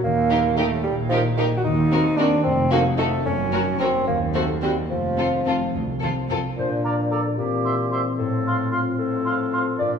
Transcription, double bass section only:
0.04 D#2
0.85 A#1
1.64 D#2
2.44 F1
3.25 F#1
4.08 D#2
4.90 F1
5.74 C2

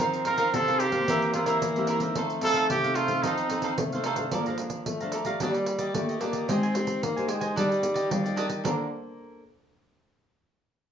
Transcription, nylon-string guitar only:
Already playing: C4 D#4 A#4
0.00 F3
0.26 C4 D#4 A#4
0.54 C3
0.68 C4 D#4 A#4
0.92 A#3 C4 G4
1.08 E3
1.34 A#3 C4 G4
1.62 E3
1.77 A#3 C4 G4
2.01 C4 D#4 A4
2.16 F3
2.42 C4 D#4 A4
2.70 C3
2.84 C4 D#4 A4
3.09 C4 D#4 A4
3.25 F3
3.51 C4 D#4 A4
3.79 C3
3.94 C4 D#4 A4
4.18 D4 A4 C5
4.34 A#3
4.48 D4 A4 C5
4.59 D4 A4 C5
4.87 F3
5.02 D4 A4 C5
5.26 F4 G4 D5
5.42 A#3
5.95 A#3 F4 G4 D5
6.22 F4 G4 D5
6.49 G#3 D#4 G4 C5
6.76 D#4 G4 C5
7.03 D#3
7.17 D#4 G4 C5
7.56 G3 D#4 A#4 D5
7.82 D#4 A#4 D5
8.11 G3
8.25 D#4 A#4 D5
8.64 A#3 D4 A4 C5

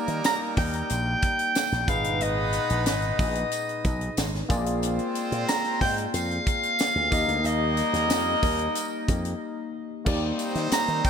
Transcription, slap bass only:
0.08 D#3
0.57 D#2
0.90 A#1
1.72 A#1
1.88 G#1
2.05 G1
2.21 G#1
2.70 A#1
2.86 G#1
3.19 A#1
3.85 B1
4.17 G#1
4.50 A#1
5.32 A#2
5.81 G#2
6.14 F2
6.96 D2
7.12 D#2
7.28 D2
7.44 D#2
7.93 D#2
8.10 F2
8.43 D#2
9.09 F2
10.06 D#2
10.55 D#3
10.72 muted slap bass stroke
10.88 D#3

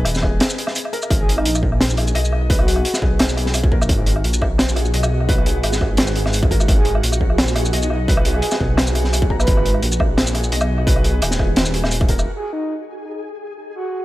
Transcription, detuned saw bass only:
0.06 D#1
1.11 G#1
1.46 A#1
2.15 B1
3.02 B1
3.72 A#1
3.89 G#1
4.25 A#1
4.94 B1
5.64 G#1
6.68 G#1
7.03 A#1
7.73 B1
8.61 B1
9.30 A#1
9.48 G#1
9.83 A#1
10.52 B1
11.22 D#1

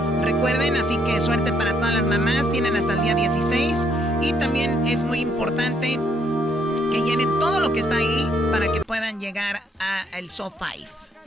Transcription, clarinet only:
0.06 A4
2.00 G4
2.48 G4
2.95 F4
3.91 D#4
5.88 G4
7.82 A4
8.32 A4

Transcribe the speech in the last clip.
Recuerden, así que suerte para todas las mamás, tienen hasta el día 16. Y también es muy importante que llenen todo lo que está ahí para que puedan llegar al SoFi.